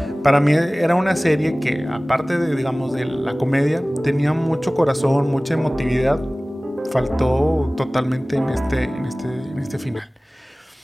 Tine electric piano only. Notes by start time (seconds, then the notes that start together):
0.04 G#3 C4
0.08 F4 G4
1.09 G#3 C4
1.14 F4 G5
1.44 D3 A3 C4
1.50 E4 F4
2.39 C4 F4
2.54 D4 G4
2.74 C4 F4
2.85 C3 B3 D4
2.90 E4 G4
3.91 C3 B3 D4
3.96 D#4 A4
4.03 E4
4.97 C3 A#3 D4
5.02 E4 G4
5.53 C3 A#3 D4
5.58 E4 A#4
5.68 G#3 C4
5.72 F4 G4
6.63 D4 G#4
6.78 G4 C5
6.98 D4 G#4
7.10 A3 C4
7.14 E4 F4
8.36 A3 C4
8.40 E4 G4
8.50 G3 B3
8.55 D4 E4
9.95 E4 A4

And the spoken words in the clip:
para mí era una serie que aparte de, digamos, de la comedia, tenía mucho corazón, mucha emotividad, faltó totalmente en este, en este, en este final.